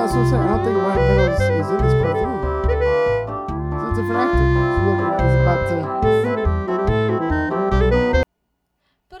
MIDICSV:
0, 0, Header, 1, 5, 480
1, 0, Start_track
1, 0, Key_signature, 0, "major"
1, 0, Tempo, 422833
1, 125, Time_signature, 2, 2, 24, 8
1, 9344, End_track
2, 0, Start_track
2, 0, Title_t, "Clarinet"
2, 0, Program_c, 0, 71
2, 0, Note_on_c, 0, 65, 69
2, 120, Note_off_c, 0, 65, 0
2, 139, Note_on_c, 0, 65, 96
2, 405, Note_off_c, 0, 65, 0
2, 405, Note_on_c, 0, 65, 61
2, 462, Note_on_c, 0, 64, 81
2, 479, Note_off_c, 0, 65, 0
2, 498, Note_on_c, 0, 65, 83
2, 515, Note_off_c, 0, 64, 0
2, 619, Note_on_c, 0, 67, 94
2, 636, Note_off_c, 0, 65, 0
2, 1100, Note_on_c, 0, 71, 115
2, 1117, Note_off_c, 0, 67, 0
2, 1343, Note_on_c, 0, 72, 98
2, 1360, Note_off_c, 0, 71, 0
2, 1447, Note_on_c, 0, 74, 90
2, 1464, Note_off_c, 0, 72, 0
2, 1566, Note_off_c, 0, 74, 0
2, 1585, Note_on_c, 0, 72, 85
2, 1697, Note_on_c, 0, 71, 89
2, 1714, Note_off_c, 0, 72, 0
2, 1811, Note_off_c, 0, 71, 0
2, 1906, Note_on_c, 0, 67, 80
2, 2073, Note_on_c, 0, 69, 96
2, 2090, Note_off_c, 0, 67, 0
2, 2315, Note_on_c, 0, 71, 89
2, 2332, Note_off_c, 0, 69, 0
2, 2420, Note_off_c, 0, 71, 0
2, 2426, Note_on_c, 0, 69, 74
2, 2553, Note_on_c, 0, 67, 73
2, 2570, Note_off_c, 0, 69, 0
2, 3020, Note_off_c, 0, 67, 0
2, 3042, Note_on_c, 0, 71, 88
2, 3077, Note_on_c, 0, 69, 71
2, 3094, Note_off_c, 0, 71, 0
2, 3183, Note_on_c, 0, 71, 111
2, 3200, Note_off_c, 0, 69, 0
2, 3674, Note_off_c, 0, 71, 0
2, 3980, Note_on_c, 0, 65, 97
2, 5770, Note_off_c, 0, 65, 0
2, 5795, Note_on_c, 0, 74, 64
2, 5890, Note_on_c, 0, 72, 92
2, 5907, Note_off_c, 0, 74, 0
2, 6608, Note_off_c, 0, 72, 0
2, 6845, Note_on_c, 0, 69, 92
2, 7091, Note_on_c, 0, 71, 85
2, 7108, Note_off_c, 0, 69, 0
2, 7209, Note_off_c, 0, 71, 0
2, 7224, Note_on_c, 0, 69, 75
2, 7326, Note_on_c, 0, 67, 81
2, 7343, Note_off_c, 0, 69, 0
2, 7576, Note_on_c, 0, 66, 86
2, 7593, Note_off_c, 0, 67, 0
2, 7686, Note_off_c, 0, 66, 0
2, 7693, Note_on_c, 0, 67, 77
2, 7813, Note_on_c, 0, 69, 90
2, 7830, Note_off_c, 0, 67, 0
2, 8050, Note_on_c, 0, 66, 74
2, 8068, Note_off_c, 0, 69, 0
2, 8168, Note_off_c, 0, 66, 0
2, 8173, Note_on_c, 0, 64, 74
2, 8281, Note_off_c, 0, 64, 0
2, 8295, Note_on_c, 0, 63, 80
2, 8513, Note_off_c, 0, 63, 0
2, 8519, Note_on_c, 0, 67, 78
2, 8744, Note_off_c, 0, 67, 0
2, 8749, Note_on_c, 0, 67, 104
2, 8867, Note_on_c, 0, 69, 82
2, 8884, Note_off_c, 0, 67, 0
2, 8974, Note_off_c, 0, 69, 0
2, 8980, Note_on_c, 0, 71, 96
2, 9214, Note_off_c, 0, 71, 0
2, 9232, Note_on_c, 0, 72, 97
2, 9344, Note_off_c, 0, 72, 0
2, 9344, End_track
3, 0, Start_track
3, 0, Title_t, "Hammered dulcimer"
3, 0, Program_c, 1, 15
3, 0, Note_on_c, 1, 55, 61
3, 360, Note_off_c, 1, 55, 0
3, 373, Note_on_c, 1, 55, 58
3, 376, Note_on_c, 1, 60, 53
3, 381, Note_on_c, 1, 64, 61
3, 490, Note_off_c, 1, 60, 0
3, 493, Note_off_c, 1, 64, 0
3, 833, Note_off_c, 1, 55, 0
3, 847, Note_on_c, 1, 55, 66
3, 849, Note_on_c, 1, 60, 57
3, 853, Note_on_c, 1, 64, 65
3, 967, Note_off_c, 1, 60, 0
3, 969, Note_off_c, 1, 64, 0
3, 1303, Note_off_c, 1, 55, 0
3, 1317, Note_on_c, 1, 55, 48
3, 1324, Note_on_c, 1, 64, 56
3, 1326, Note_on_c, 1, 60, 52
3, 1444, Note_off_c, 1, 64, 0
3, 1446, Note_off_c, 1, 60, 0
3, 1787, Note_off_c, 1, 55, 0
3, 1801, Note_on_c, 1, 55, 59
3, 1808, Note_on_c, 1, 60, 55
3, 1809, Note_on_c, 1, 64, 71
3, 1927, Note_off_c, 1, 60, 0
3, 1927, Note_off_c, 1, 64, 0
3, 2258, Note_off_c, 1, 55, 0
3, 2267, Note_on_c, 1, 60, 43
3, 2270, Note_on_c, 1, 64, 60
3, 2271, Note_on_c, 1, 55, 54
3, 2397, Note_off_c, 1, 60, 0
3, 2397, Note_off_c, 1, 64, 0
3, 2737, Note_off_c, 1, 55, 0
3, 2751, Note_on_c, 1, 55, 69
3, 2756, Note_on_c, 1, 60, 60
3, 2757, Note_on_c, 1, 64, 58
3, 2881, Note_off_c, 1, 60, 0
3, 2881, Note_off_c, 1, 64, 0
3, 3063, Note_off_c, 1, 55, 0
3, 3238, Note_on_c, 1, 57, 61
3, 3240, Note_on_c, 1, 62, 41
3, 3248, Note_on_c, 1, 65, 57
3, 3363, Note_off_c, 1, 62, 0
3, 3364, Note_off_c, 1, 57, 0
3, 3365, Note_off_c, 1, 65, 0
3, 3714, Note_on_c, 1, 62, 52
3, 3716, Note_on_c, 1, 57, 63
3, 3727, Note_on_c, 1, 67, 73
3, 3840, Note_off_c, 1, 62, 0
3, 3841, Note_off_c, 1, 57, 0
3, 3847, Note_off_c, 1, 67, 0
3, 4212, Note_on_c, 1, 62, 45
3, 4217, Note_on_c, 1, 57, 52
3, 4221, Note_on_c, 1, 64, 60
3, 4330, Note_off_c, 1, 62, 0
3, 4332, Note_off_c, 1, 57, 0
3, 4334, Note_off_c, 1, 64, 0
3, 4691, Note_on_c, 1, 57, 71
3, 4696, Note_on_c, 1, 62, 77
3, 4701, Note_on_c, 1, 65, 81
3, 4811, Note_off_c, 1, 57, 0
3, 4811, Note_off_c, 1, 62, 0
3, 4812, Note_off_c, 1, 65, 0
3, 5162, Note_on_c, 1, 55, 68
3, 5170, Note_on_c, 1, 60, 62
3, 5172, Note_on_c, 1, 64, 68
3, 5289, Note_off_c, 1, 60, 0
3, 5289, Note_off_c, 1, 64, 0
3, 5639, Note_off_c, 1, 55, 0
3, 5653, Note_on_c, 1, 55, 74
3, 5655, Note_on_c, 1, 60, 68
3, 5662, Note_on_c, 1, 64, 83
3, 5771, Note_off_c, 1, 60, 0
3, 5775, Note_off_c, 1, 64, 0
3, 6102, Note_off_c, 1, 55, 0
3, 6115, Note_on_c, 1, 55, 49
3, 6118, Note_on_c, 1, 60, 52
3, 6128, Note_on_c, 1, 64, 68
3, 6242, Note_off_c, 1, 60, 0
3, 6247, Note_off_c, 1, 64, 0
3, 6604, Note_off_c, 1, 55, 0
3, 6617, Note_on_c, 1, 55, 65
3, 6621, Note_on_c, 1, 60, 63
3, 6623, Note_on_c, 1, 64, 78
3, 6734, Note_off_c, 1, 60, 0
3, 6735, Note_off_c, 1, 64, 0
3, 6903, Note_off_c, 1, 55, 0
3, 7093, Note_on_c, 1, 57, 52
3, 7101, Note_on_c, 1, 60, 52
3, 7106, Note_on_c, 1, 64, 64
3, 7209, Note_off_c, 1, 57, 0
3, 7213, Note_off_c, 1, 60, 0
3, 7216, Note_off_c, 1, 64, 0
3, 7578, Note_on_c, 1, 57, 63
3, 7583, Note_on_c, 1, 64, 69
3, 7585, Note_on_c, 1, 60, 66
3, 7692, Note_off_c, 1, 57, 0
3, 7694, Note_off_c, 1, 64, 0
3, 7695, Note_off_c, 1, 60, 0
3, 8036, Note_on_c, 1, 60, 59
3, 8038, Note_on_c, 1, 64, 64
3, 8042, Note_on_c, 1, 57, 54
3, 8161, Note_off_c, 1, 60, 0
3, 8161, Note_off_c, 1, 64, 0
3, 8163, Note_off_c, 1, 57, 0
3, 8517, Note_on_c, 1, 57, 70
3, 8524, Note_on_c, 1, 60, 66
3, 8526, Note_on_c, 1, 64, 68
3, 8643, Note_off_c, 1, 57, 0
3, 8643, Note_off_c, 1, 64, 0
3, 8644, Note_off_c, 1, 60, 0
3, 8992, Note_on_c, 1, 59, 55
3, 8998, Note_on_c, 1, 54, 65
3, 9001, Note_on_c, 1, 63, 64
3, 9118, Note_off_c, 1, 59, 0
3, 9122, Note_off_c, 1, 63, 0
3, 9344, Note_off_c, 1, 54, 0
3, 9344, End_track
4, 0, Start_track
4, 0, Title_t, "Trombone"
4, 0, Program_c, 2, 57
4, 6825, Note_on_c, 2, 57, 82
4, 7058, Note_off_c, 2, 57, 0
4, 7063, Note_on_c, 2, 59, 67
4, 7187, Note_on_c, 2, 57, 74
4, 7204, Note_off_c, 2, 59, 0
4, 7321, Note_on_c, 2, 55, 68
4, 7338, Note_off_c, 2, 57, 0
4, 7563, Note_off_c, 2, 55, 0
4, 7577, Note_on_c, 2, 54, 62
4, 7684, Note_on_c, 2, 55, 70
4, 7701, Note_off_c, 2, 54, 0
4, 7806, Note_on_c, 2, 57, 79
4, 7823, Note_off_c, 2, 55, 0
4, 8154, Note_on_c, 2, 52, 76
4, 8171, Note_off_c, 2, 57, 0
4, 8275, Note_on_c, 2, 51, 75
4, 8292, Note_off_c, 2, 52, 0
4, 8524, Note_on_c, 2, 55, 76
4, 8541, Note_off_c, 2, 51, 0
4, 8742, Note_off_c, 2, 55, 0
4, 8749, Note_on_c, 2, 55, 81
4, 8989, Note_on_c, 2, 59, 71
4, 9006, Note_off_c, 2, 55, 0
4, 9224, Note_on_c, 2, 60, 77
4, 9241, Note_off_c, 2, 59, 0
4, 9335, Note_off_c, 2, 60, 0
4, 9344, End_track
5, 0, Start_track
5, 0, Title_t, "Upright bass"
5, 0, Program_c, 3, 32
5, 117, Note_on_c, 3, 36, 101
5, 407, Note_off_c, 3, 36, 0
5, 601, Note_on_c, 3, 43, 77
5, 890, Note_off_c, 3, 43, 0
5, 1076, Note_on_c, 3, 36, 107
5, 1367, Note_off_c, 3, 36, 0
5, 1559, Note_on_c, 3, 43, 77
5, 1849, Note_off_c, 3, 43, 0
5, 2033, Note_on_c, 3, 36, 116
5, 2180, Note_off_c, 3, 36, 0
5, 2266, Note_on_c, 3, 43, 74
5, 2491, Note_off_c, 3, 43, 0
5, 2512, Note_on_c, 3, 40, 74
5, 2734, Note_off_c, 3, 40, 0
5, 2750, Note_on_c, 3, 38, 66
5, 2973, Note_off_c, 3, 38, 0
5, 2994, Note_on_c, 3, 38, 106
5, 3285, Note_off_c, 3, 38, 0
5, 3476, Note_on_c, 3, 33, 81
5, 3767, Note_off_c, 3, 33, 0
5, 3955, Note_on_c, 3, 38, 107
5, 4247, Note_off_c, 3, 38, 0
5, 4436, Note_on_c, 3, 43, 77
5, 4727, Note_off_c, 3, 43, 0
5, 4917, Note_on_c, 3, 36, 93
5, 5208, Note_off_c, 3, 36, 0
5, 5409, Note_on_c, 3, 43, 73
5, 5696, Note_off_c, 3, 43, 0
5, 5889, Note_on_c, 3, 36, 117
5, 6177, Note_off_c, 3, 36, 0
5, 6369, Note_on_c, 3, 43, 75
5, 6656, Note_off_c, 3, 43, 0
5, 6839, Note_on_c, 3, 45, 113
5, 7129, Note_off_c, 3, 45, 0
5, 7322, Note_on_c, 3, 40, 83
5, 7467, Note_off_c, 3, 40, 0
5, 7803, Note_on_c, 3, 45, 124
5, 8091, Note_off_c, 3, 45, 0
5, 8283, Note_on_c, 3, 40, 93
5, 8427, Note_off_c, 3, 40, 0
5, 8758, Note_on_c, 3, 35, 101
5, 9048, Note_off_c, 3, 35, 0
5, 9228, Note_on_c, 3, 39, 87
5, 9344, Note_off_c, 3, 39, 0
5, 9344, End_track
0, 0, End_of_file